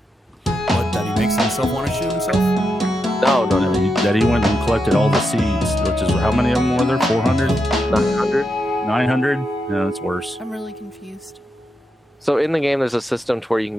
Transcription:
0.46 808-style bass E1, synth pluck E3, steel-string acoustic guitar G#4, ambient pad G#4 F#5 E6, flute G#5, closed hi-hat
0.69 808-style bass E2, synth pluck F#3, steel-string acoustic guitar E4, snare, clap, closed hi-hat
0.93 synth pluck E3, steel-string acoustic guitar F#4, closed hi-hat
1.16 808-style bass E1, synth pluck G#3, steel-string acoustic guitar E4, flute F#5, closed hi-hat
1.39 synth pluck E3, steel-string acoustic guitar F#4, flute E5, snare, clap, closed hi-hat
1.63 808-style bass E1, synth pluck B3, steel-string acoustic guitar E4
1.87 808-style bass E1, synth pluck E3, steel-string acoustic guitar D#4, closed hi-hat
1.94 closed hi-hat
2.02 closed hi-hat
2.10 synth pluck E4, closed hi-hat
2.33 808-style bass F#1, synth pluck F#3, ambient pad F#4 F#5, steel-string acoustic guitar G#4, flute G#5, closed hi-hat
2.56 synth pluck G#3, steel-string acoustic guitar E4
2.80 synth pluck F#3, steel-string acoustic guitar F#4, flute F#5, closed hi-hat
3.04 synth pluck A3, steel-string acoustic guitar E4, flute A5, closed hi-hat
3.26 synth pluck F#3, steel-string acoustic guitar F#4, snare, clap, closed hi-hat
3.51 808-style bass F#1, synth pluck C#4, steel-string acoustic guitar E4, closed hi-hat
3.74 808-style bass F#1, synth pluck F#3, steel-string acoustic guitar F#4, closed hi-hat
3.97 synth pluck F#4, snare, clap, open hi-hat
4.21 808-style bass C#2, synth pluck E3, steel-string acoustic guitar G#4, ambient pad C#5 G#5 D#6, flute G#5, closed hi-hat
4.44 808-style bass C#2, synth pluck G#3, steel-string acoustic guitar E4, snare, clap, closed hi-hat
4.68 synth pluck E3, steel-string acoustic guitar F#4, closed hi-hat
4.91 808-style bass C#3, synth pluck C#4, steel-string acoustic guitar E4, flute F#5, closed hi-hat
5.14 synth pluck E3, steel-string acoustic guitar F#4, flute E5, snare, clap, closed hi-hat
5.38 808-style bass C#2, synth pluck D#4, steel-string acoustic guitar E4
5.61 808-style bass C#2, synth pluck E3, steel-string acoustic guitar D#4, closed hi-hat
5.69 closed hi-hat
5.77 closed hi-hat
5.85 synth pluck E4, closed hi-hat
6.08 808-style bass C#2, synth pluck E3, steel-string acoustic guitar G#4, flute G#5, closed hi-hat
6.32 synth pluck G#3, steel-string acoustic guitar E4
6.55 synth pluck E3, steel-string acoustic guitar F#4, flute F#5, closed hi-hat
6.68 808-style bass E2
6.79 synth pluck C#4, steel-string acoustic guitar E4, flute E5, closed hi-hat
7.01 synth pluck E3, steel-string acoustic guitar F#4, snare, clap, closed hi-hat
7.25 808-style bass E2, synth pluck D#3, steel-string acoustic guitar E4, closed hi-hat
7.38 closed hi-hat
7.49 808-style bass C#2, synth pluck E3, steel-string acoustic guitar G#4, closed hi-hat
7.57 closed hi-hat
7.65 closed hi-hat
7.72 synth pluck E4, flute G#5, snare, clap, open hi-hat
7.90 synth pluck F#3
7.94 808-style bass E1, synth pluck G#3, ambient pad E4 G#4 F#5, steel-string acoustic guitar G#4, flute G#5, crash
7.98 synth pluck B3 E4

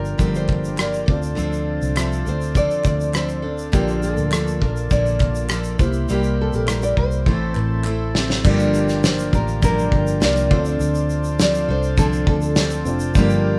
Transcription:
Already playing: fingered electric bass G1, steel-string acoustic guitar D3 F3 A#3 D4 G4, upright piano A#3 F4 G4 D5, harmonium F4 A#4 D5 G5, nylon-string guitar A#4
0.05 shaker
0.18 fingered electric bass G1, steel-string acoustic guitar G2 D3 F3 A#3 D4 G4, kick, shaker
0.35 nylon-string guitar C5, shaker
0.49 kick, clap
0.64 shaker
0.76 steel-string acoustic guitar F3 A#3 D4 G4, cross-stick, clap, shaker
0.81 nylon-string guitar D5
0.93 shaker
1.06 fingered electric bass D2, upright piano C4 F4 A4 D5, steel-string acoustic guitar C4 D4 A4, harmonium F4 C5 A5, kick
1.23 shaker
1.35 fingered electric bass D2, steel-string acoustic guitar D3 F3 C4 D4 A4, shaker
1.53 shaker
1.82 fingered electric bass C2, shaker
1.95 steel-string acoustic guitar F3 C4 D4 A4, upright piano C4 F4 A4 E5, cross-stick, clap, shaker
2.12 shaker
2.25 fingered electric bass D2, steel-string acoustic guitar C4 D4 A4, nylon-string guitar C5, shaker
2.41 shaker
2.54 steel-string acoustic guitar D3 F3 C4 D4 A4, nylon-string guitar D5, kick, shaker
2.71 shaker
2.84 fingered electric bass D2, nylon-string guitar D5, kick, clap, shaker
3.00 shaker
3.12 steel-string acoustic guitar F3 C4 D4 A4, nylon-string guitar C5, cross-stick, clap, shaker
3.29 shaker
3.42 steel-string acoustic guitar C4 D4 A4
3.58 shaker
3.72 fingered electric bass A#1, steel-string acoustic guitar A#2 D3 F3 A#3 D4 A4, harmonium A#3 F4 A5, upright piano A#3 F4 A4 D5, nylon-string guitar G4, kick, shaker
3.88 shaker
4.03 nylon-string guitar A4, shaker
4.17 fingered electric bass D2, shaker
4.30 steel-string acoustic guitar F3 A#3 D4 A4, upright piano A#3 F4 A4 D5, cross-stick, clap, shaker
4.47 shaker
4.60 fingered electric bass A#1, steel-string acoustic guitar F3 A#3 D4 A4, nylon-string guitar A#4, kick
4.76 shaker
4.91 fingered electric bass A#1, steel-string acoustic guitar A#2 D3 F3 A#3 D4 A4, nylon-string guitar D5, kick, shaker
5.06 shaker
5.20 kick, clap
5.35 shaker
5.49 steel-string acoustic guitar F3 A#3 D4 A4, cross-stick, clap, shaker
5.64 shaker
5.78 fingered electric bass C2, upright piano A#3 E4 G4 C5, harmonium E4 C5 G5, steel-string acoustic guitar E4 G4, kick, shaker
5.83 steel-string acoustic guitar A#3
5.93 shaker
6.09 fingered electric bass C2, steel-string acoustic guitar C3 G3 A#3 E4 G4, nylon-string guitar G4, shaker
6.23 shaker
6.41 nylon-string guitar A4
6.53 fingered electric bass A#1, nylon-string guitar G4, shaker
6.66 steel-string acoustic guitar G3 A#3 E4 G4, upright piano A#3 E4 G4 A#4, nylon-string guitar A#4, cross-stick, clap, shaker
6.83 nylon-string guitar D5, shaker
6.97 fingered electric bass C2, nylon-string guitar C5, kick
7.11 shaker
7.26 fingered electric bass A1, steel-string acoustic guitar A2 E3 A3 C4 E4 A4, upright piano A3 C4 E4 C5, harmonium A4 A5, kick
7.55 fingered electric bass A1, nylon-string guitar A#4, clap
7.84 steel-string acoustic guitar A3 C4 E4 A4, clap
8.15 steel-string acoustic guitar A3 C4 E4 A4, snare
8.30 snare
8.43 fingered electric bass G1, steel-string acoustic guitar G2 D3 F3 A#3 D4 G4, upright piano A#3 D4 F4 G4 D5, harmonium F4 A#4 D5 G5, kick, crash
8.59 shaker
8.74 shaker
8.88 snare, shaker
9.04 steel-string acoustic guitar F3 A#3 D4 G4, nylon-string guitar C5, snare, shaker
9.19 shaker
9.33 fingered electric bass A1, steel-string acoustic guitar F3 A#3 D4 G4, nylon-string guitar A#4, kick, shaker
9.48 shaker
9.62 steel-string acoustic guitar G2 D3 F3 A#3 D4 G4, nylon-string guitar A#4, kick, shaker
9.79 shaker
9.92 fingered electric bass G1, kick
10.07 shaker
10.20 fingered electric bass C2, steel-string acoustic guitar F3 A#3 D4 G4, nylon-string guitar D5, snare, shaker
10.36 shaker
10.50 fingered electric bass D2, steel-string acoustic guitar D3 F3 C4 D4 A4, upright piano C4 D4 F4 A4 C#5, harmonium C5 A5, kick
10.59 upright piano D5
10.65 shaker
10.80 fingered electric bass D2, shaker
10.95 shaker
11.10 shaker
11.24 shaker
11.39 steel-string acoustic guitar F3 C4 D4 A4, nylon-string guitar D5, snare, shaker
11.54 shaker
11.68 fingered electric bass C2, steel-string acoustic guitar C4 D4 A4, nylon-string guitar C5
11.83 shaker
11.98 steel-string acoustic guitar D3 F3 C4 D4 A4, nylon-string guitar A4, kick, shaker
12.13 shaker
12.27 fingered electric bass D2, nylon-string guitar A4, kick
12.41 shaker
12.56 steel-string acoustic guitar F3 C4 D4, snare, shaker
12.60 steel-string acoustic guitar A4
12.70 shaker
12.85 fingered electric bass F1, upright piano C4 D4 F4 A4 D5, shaker
13.00 shaker
13.14 fingered electric bass G1, steel-string acoustic guitar G2 D3 F3 A#3, upright piano A#3 D4 F4 G4 D5, harmonium A#4 G5, kick, shaker
13.18 steel-string acoustic guitar D4 G4
13.30 shaker

